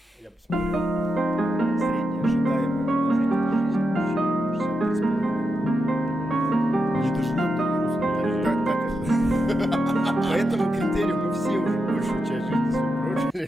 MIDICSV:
0, 0, Header, 1, 4, 480
1, 0, Start_track
1, 0, Key_signature, -4, "minor"
1, 0, Tempo, 428571
1, 582, Time_signature, 4, 2, 24, 8
1, 14903, End_track
2, 0, Start_track
2, 0, Title_t, "Harp"
2, 0, Program_c, 0, 46
2, 586, Note_on_c, 0, 77, 100
2, 594, Note_on_c, 0, 65, 84
2, 823, Note_on_c, 0, 75, 80
2, 832, Note_on_c, 0, 63, 69
2, 1303, Note_on_c, 0, 72, 83
2, 1312, Note_on_c, 0, 60, 68
2, 1546, Note_on_c, 0, 68, 85
2, 1555, Note_on_c, 0, 56, 61
2, 1781, Note_on_c, 0, 70, 88
2, 1790, Note_on_c, 0, 58, 68
2, 2019, Note_off_c, 0, 72, 0
2, 2024, Note_on_c, 0, 72, 94
2, 2028, Note_off_c, 0, 60, 0
2, 2033, Note_on_c, 0, 60, 70
2, 2450, Note_off_c, 0, 77, 0
2, 2500, Note_off_c, 0, 70, 0
2, 2505, Note_on_c, 0, 70, 107
2, 2510, Note_off_c, 0, 58, 0
2, 2514, Note_on_c, 0, 58, 84
2, 2558, Note_off_c, 0, 56, 0
2, 2739, Note_off_c, 0, 72, 0
2, 2744, Note_on_c, 0, 72, 86
2, 2747, Note_off_c, 0, 60, 0
2, 2752, Note_on_c, 0, 60, 67
2, 2820, Note_off_c, 0, 75, 0
2, 3222, Note_on_c, 0, 73, 79
2, 3231, Note_on_c, 0, 61, 62
2, 3289, Note_off_c, 0, 60, 0
2, 3289, Note_off_c, 0, 72, 0
2, 3420, Note_off_c, 0, 65, 0
2, 3464, Note_off_c, 0, 70, 0
2, 3469, Note_on_c, 0, 70, 99
2, 3473, Note_off_c, 0, 58, 0
2, 3477, Note_on_c, 0, 58, 66
2, 3702, Note_on_c, 0, 67, 77
2, 3711, Note_on_c, 0, 55, 62
2, 3769, Note_off_c, 0, 68, 0
2, 3860, Note_off_c, 0, 63, 0
2, 3939, Note_off_c, 0, 70, 0
2, 3943, Note_on_c, 0, 70, 81
2, 3947, Note_off_c, 0, 58, 0
2, 3951, Note_on_c, 0, 58, 60
2, 4175, Note_off_c, 0, 67, 0
2, 4176, Note_off_c, 0, 55, 0
2, 4180, Note_on_c, 0, 67, 70
2, 4190, Note_on_c, 0, 55, 61
2, 4424, Note_on_c, 0, 77, 97
2, 4433, Note_on_c, 0, 65, 78
2, 4478, Note_off_c, 0, 55, 0
2, 4664, Note_on_c, 0, 75, 84
2, 4674, Note_on_c, 0, 63, 57
2, 5147, Note_on_c, 0, 72, 73
2, 5155, Note_on_c, 0, 60, 55
2, 5214, Note_off_c, 0, 61, 0
2, 5214, Note_off_c, 0, 73, 0
2, 5380, Note_on_c, 0, 68, 85
2, 5389, Note_on_c, 0, 56, 69
2, 5448, Note_off_c, 0, 67, 0
2, 5620, Note_off_c, 0, 70, 0
2, 5625, Note_on_c, 0, 70, 83
2, 5629, Note_off_c, 0, 58, 0
2, 5633, Note_on_c, 0, 58, 71
2, 5850, Note_off_c, 0, 72, 0
2, 5854, Note_on_c, 0, 72, 75
2, 5860, Note_off_c, 0, 60, 0
2, 5864, Note_on_c, 0, 60, 61
2, 6288, Note_off_c, 0, 77, 0
2, 6338, Note_off_c, 0, 70, 0
2, 6342, Note_on_c, 0, 70, 94
2, 6346, Note_off_c, 0, 58, 0
2, 6351, Note_on_c, 0, 58, 73
2, 6398, Note_off_c, 0, 56, 0
2, 6580, Note_off_c, 0, 72, 0
2, 6584, Note_on_c, 0, 72, 71
2, 6588, Note_off_c, 0, 60, 0
2, 6592, Note_on_c, 0, 60, 54
2, 6662, Note_off_c, 0, 75, 0
2, 7061, Note_on_c, 0, 73, 84
2, 7070, Note_on_c, 0, 61, 71
2, 7129, Note_off_c, 0, 60, 0
2, 7129, Note_off_c, 0, 72, 0
2, 7259, Note_off_c, 0, 65, 0
2, 7296, Note_off_c, 0, 70, 0
2, 7301, Note_on_c, 0, 70, 86
2, 7305, Note_off_c, 0, 58, 0
2, 7309, Note_on_c, 0, 58, 66
2, 7539, Note_on_c, 0, 67, 80
2, 7548, Note_on_c, 0, 55, 65
2, 7606, Note_off_c, 0, 68, 0
2, 7702, Note_off_c, 0, 63, 0
2, 7781, Note_on_c, 0, 72, 76
2, 7791, Note_on_c, 0, 60, 54
2, 7848, Note_off_c, 0, 61, 0
2, 7848, Note_off_c, 0, 73, 0
2, 8264, Note_on_c, 0, 77, 101
2, 8273, Note_on_c, 0, 65, 81
2, 8318, Note_off_c, 0, 55, 0
2, 8500, Note_on_c, 0, 75, 82
2, 8510, Note_on_c, 0, 63, 67
2, 8976, Note_off_c, 0, 72, 0
2, 8980, Note_on_c, 0, 72, 88
2, 8985, Note_off_c, 0, 60, 0
2, 8989, Note_on_c, 0, 60, 68
2, 9223, Note_on_c, 0, 68, 85
2, 9233, Note_on_c, 0, 56, 61
2, 9290, Note_off_c, 0, 67, 0
2, 9454, Note_off_c, 0, 70, 0
2, 9459, Note_on_c, 0, 70, 92
2, 9462, Note_off_c, 0, 58, 0
2, 9467, Note_on_c, 0, 58, 66
2, 9698, Note_off_c, 0, 72, 0
2, 9702, Note_on_c, 0, 72, 94
2, 9707, Note_off_c, 0, 60, 0
2, 9712, Note_on_c, 0, 60, 70
2, 10128, Note_off_c, 0, 77, 0
2, 10177, Note_off_c, 0, 70, 0
2, 10182, Note_on_c, 0, 70, 114
2, 10186, Note_off_c, 0, 58, 0
2, 10191, Note_on_c, 0, 58, 85
2, 10238, Note_off_c, 0, 56, 0
2, 10419, Note_off_c, 0, 72, 0
2, 10424, Note_on_c, 0, 72, 85
2, 10428, Note_off_c, 0, 60, 0
2, 10432, Note_on_c, 0, 60, 69
2, 10498, Note_off_c, 0, 75, 0
2, 10898, Note_on_c, 0, 73, 80
2, 10908, Note_on_c, 0, 61, 61
2, 10965, Note_off_c, 0, 60, 0
2, 10965, Note_off_c, 0, 72, 0
2, 11099, Note_off_c, 0, 65, 0
2, 11143, Note_off_c, 0, 70, 0
2, 11147, Note_on_c, 0, 70, 97
2, 11152, Note_off_c, 0, 58, 0
2, 11156, Note_on_c, 0, 58, 66
2, 11380, Note_on_c, 0, 67, 77
2, 11389, Note_on_c, 0, 55, 65
2, 11448, Note_off_c, 0, 68, 0
2, 11538, Note_off_c, 0, 63, 0
2, 11620, Note_off_c, 0, 70, 0
2, 11625, Note_on_c, 0, 70, 82
2, 11628, Note_off_c, 0, 58, 0
2, 11633, Note_on_c, 0, 58, 62
2, 11855, Note_off_c, 0, 55, 0
2, 11855, Note_off_c, 0, 67, 0
2, 11860, Note_on_c, 0, 67, 69
2, 11869, Note_on_c, 0, 55, 62
2, 12106, Note_on_c, 0, 77, 98
2, 12114, Note_on_c, 0, 65, 76
2, 12158, Note_off_c, 0, 55, 0
2, 12346, Note_on_c, 0, 75, 83
2, 12356, Note_on_c, 0, 63, 60
2, 12825, Note_on_c, 0, 72, 72
2, 12834, Note_on_c, 0, 60, 55
2, 12892, Note_off_c, 0, 61, 0
2, 12892, Note_off_c, 0, 73, 0
2, 13058, Note_on_c, 0, 68, 90
2, 13067, Note_on_c, 0, 56, 67
2, 13125, Note_off_c, 0, 67, 0
2, 13300, Note_off_c, 0, 70, 0
2, 13304, Note_on_c, 0, 70, 81
2, 13308, Note_off_c, 0, 58, 0
2, 13312, Note_on_c, 0, 58, 72
2, 13531, Note_off_c, 0, 72, 0
2, 13535, Note_on_c, 0, 72, 79
2, 13540, Note_off_c, 0, 60, 0
2, 13544, Note_on_c, 0, 60, 58
2, 13970, Note_off_c, 0, 77, 0
2, 14020, Note_off_c, 0, 70, 0
2, 14025, Note_on_c, 0, 70, 99
2, 14029, Note_off_c, 0, 58, 0
2, 14034, Note_on_c, 0, 58, 70
2, 14078, Note_off_c, 0, 56, 0
2, 14260, Note_off_c, 0, 72, 0
2, 14264, Note_on_c, 0, 72, 71
2, 14268, Note_off_c, 0, 60, 0
2, 14273, Note_on_c, 0, 60, 56
2, 14344, Note_off_c, 0, 75, 0
2, 14740, Note_on_c, 0, 73, 89
2, 14749, Note_on_c, 0, 61, 71
2, 14807, Note_off_c, 0, 60, 0
2, 14807, Note_off_c, 0, 72, 0
2, 14903, Note_off_c, 0, 58, 0
2, 14903, Note_off_c, 0, 61, 0
2, 14903, Note_off_c, 0, 63, 0
2, 14903, Note_off_c, 0, 65, 0
2, 14903, Note_off_c, 0, 68, 0
2, 14903, Note_off_c, 0, 70, 0
2, 14903, Note_off_c, 0, 73, 0
2, 14903, End_track
3, 0, Start_track
3, 0, Title_t, "Tine electric piano"
3, 0, Program_c, 1, 4
3, 561, Note_on_c, 1, 53, 69
3, 588, Note_on_c, 1, 56, 60
3, 614, Note_on_c, 1, 63, 72
3, 773, Control_c, 1, 64, 127
3, 2453, Note_off_c, 1, 53, 0
3, 2467, Note_off_c, 1, 56, 0
3, 2475, Note_on_c, 1, 51, 65
3, 2480, Note_off_c, 1, 63, 0
3, 2501, Note_on_c, 1, 55, 62
3, 2516, Control_c, 1, 64, 0
3, 2527, Note_on_c, 1, 61, 74
3, 2697, Control_c, 1, 64, 127
3, 4370, Note_off_c, 1, 51, 0
3, 4383, Note_off_c, 1, 55, 0
3, 4396, Note_off_c, 1, 61, 0
3, 4399, Note_on_c, 1, 53, 62
3, 4425, Note_on_c, 1, 56, 57
3, 4437, Control_c, 1, 64, 0
3, 4451, Note_on_c, 1, 63, 75
3, 4623, Control_c, 1, 64, 127
3, 6292, Note_off_c, 1, 53, 0
3, 6305, Note_off_c, 1, 56, 0
3, 6312, Note_on_c, 1, 51, 64
3, 6318, Note_off_c, 1, 63, 0
3, 6338, Note_on_c, 1, 58, 62
3, 6357, Control_c, 1, 64, 0
3, 6365, Note_on_c, 1, 60, 74
3, 6560, Control_c, 1, 64, 127
3, 7738, Note_off_c, 1, 51, 0
3, 7751, Note_off_c, 1, 58, 0
3, 7765, Note_off_c, 1, 60, 0
3, 7766, Note_on_c, 1, 51, 52
3, 7779, Note_on_c, 1, 58, 44
3, 7792, Note_on_c, 1, 60, 59
3, 8238, Note_on_c, 1, 53, 68
3, 8254, Note_off_c, 1, 51, 0
3, 8260, Note_off_c, 1, 58, 0
3, 8265, Note_on_c, 1, 56, 60
3, 8267, Note_off_c, 1, 60, 0
3, 8278, Control_c, 1, 64, 0
3, 8445, Control_c, 1, 64, 127
3, 10132, Note_off_c, 1, 53, 0
3, 10145, Note_off_c, 1, 56, 0
3, 10152, Note_on_c, 1, 51, 67
3, 10178, Note_on_c, 1, 55, 61
3, 10196, Control_c, 1, 64, 0
3, 10204, Note_on_c, 1, 61, 75
3, 10365, Control_c, 1, 64, 127
3, 12048, Note_off_c, 1, 51, 0
3, 12061, Note_off_c, 1, 55, 0
3, 12075, Note_off_c, 1, 61, 0
3, 12078, Note_on_c, 1, 53, 62
3, 12103, Note_on_c, 1, 56, 57
3, 12116, Control_c, 1, 64, 0
3, 12130, Note_on_c, 1, 63, 75
3, 12326, Control_c, 1, 64, 127
3, 13971, Note_off_c, 1, 53, 0
3, 13984, Note_off_c, 1, 56, 0
3, 13994, Note_on_c, 1, 51, 64
3, 13998, Note_off_c, 1, 63, 0
3, 14020, Note_on_c, 1, 58, 63
3, 14034, Control_c, 1, 64, 0
3, 14046, Note_on_c, 1, 60, 75
3, 14203, Control_c, 1, 64, 127
3, 14903, Note_off_c, 1, 51, 0
3, 14903, Note_off_c, 1, 58, 0
3, 14903, Note_off_c, 1, 60, 0
3, 14903, End_track
4, 0, Start_track
4, 0, Title_t, "Woodwind section"
4, 0, Program_c, 2, 71
4, 583, Note_on_c, 2, 41, 79
4, 583, Note_on_c, 2, 53, 75
4, 583, Note_on_c, 2, 56, 74
4, 583, Note_on_c, 2, 63, 86
4, 2483, Note_off_c, 2, 41, 0
4, 2483, Note_off_c, 2, 53, 0
4, 2483, Note_off_c, 2, 56, 0
4, 2483, Note_off_c, 2, 63, 0
4, 2503, Note_on_c, 2, 39, 80
4, 2503, Note_on_c, 2, 51, 73
4, 2503, Note_on_c, 2, 55, 74
4, 2503, Note_on_c, 2, 61, 88
4, 4403, Note_off_c, 2, 39, 0
4, 4403, Note_off_c, 2, 51, 0
4, 4403, Note_off_c, 2, 61, 0
4, 4404, Note_off_c, 2, 55, 0
4, 4422, Note_on_c, 2, 41, 80
4, 4422, Note_on_c, 2, 48, 72
4, 4422, Note_on_c, 2, 56, 74
4, 4422, Note_on_c, 2, 63, 87
4, 6323, Note_off_c, 2, 41, 0
4, 6323, Note_off_c, 2, 56, 0
4, 6340, Note_on_c, 2, 36, 78
4, 6340, Note_on_c, 2, 58, 72
4, 8242, Note_off_c, 2, 36, 0
4, 8242, Note_off_c, 2, 58, 0
4, 8262, Note_on_c, 2, 56, 74
4, 8263, Note_on_c, 2, 41, 78
4, 9991, Note_off_c, 2, 41, 0
4, 9991, Note_off_c, 2, 48, 0
4, 9991, Note_off_c, 2, 56, 0
4, 9991, Note_off_c, 2, 63, 0
4, 10181, Note_on_c, 2, 39, 80
4, 10181, Note_on_c, 2, 46, 74
4, 10181, Note_on_c, 2, 55, 74
4, 10181, Note_on_c, 2, 61, 88
4, 12082, Note_off_c, 2, 39, 0
4, 12082, Note_off_c, 2, 46, 0
4, 12083, Note_off_c, 2, 55, 0
4, 12083, Note_off_c, 2, 61, 0
4, 12102, Note_on_c, 2, 48, 72
4, 12103, Note_on_c, 2, 41, 80
4, 12103, Note_on_c, 2, 56, 75
4, 12103, Note_on_c, 2, 63, 86
4, 14003, Note_off_c, 2, 41, 0
4, 14003, Note_off_c, 2, 56, 0
4, 14023, Note_on_c, 2, 58, 73
4, 14024, Note_on_c, 2, 36, 82
4, 14903, Note_off_c, 2, 36, 0
4, 14903, Note_off_c, 2, 48, 0
4, 14903, Note_off_c, 2, 58, 0
4, 14903, Note_off_c, 2, 63, 0
4, 14903, End_track
0, 0, End_of_file